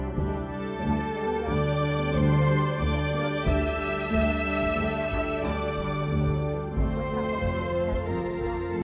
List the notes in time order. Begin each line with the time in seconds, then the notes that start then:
Already playing: C2 G3 D4 G4 D5 E5
0.16 D2 G3 D4 A4 D5 G5 D6 G6 A6, taiko
0.49 G3 D4 A4 A5
0.82 D2 G3 D4
1.15 G3 D4
1.48 D2 G3 D4 D5 D6
1.81 G3 D4
2.14 D2 G3 D4 C5 C6
2.46 G3 D4
2.80 D2 G3 D4 D5 D6
3.13 G3 D4
3.45 D2 G3 D4 A4 D5 E5 G5 E6, taiko
3.78 G3 D4
4.12 D2 G3 D4, taiko
4.45 G3 D4
4.62 taiko
4.77 D2 G3 D4
5.11 G3 D4, taiko
5.44 D2 G3 D4 D5 D6
5.76 G3 D4, taiko
6.09 D2 G3 D4
6.27 taiko
6.43 G3 D4
6.75 F1 F2 A3 C4 F4 C5 F5 C6 C7, taiko
7.09 A3 C4
7.41 F1 F2 A3 C4 A6, taiko
7.75 A3 C4
7.92 taiko
8.07 F1 F2 F3 C4 A#4 A#5
8.40 F3 C4, taiko
8.73 F1 F2 A3 C4 A4 A5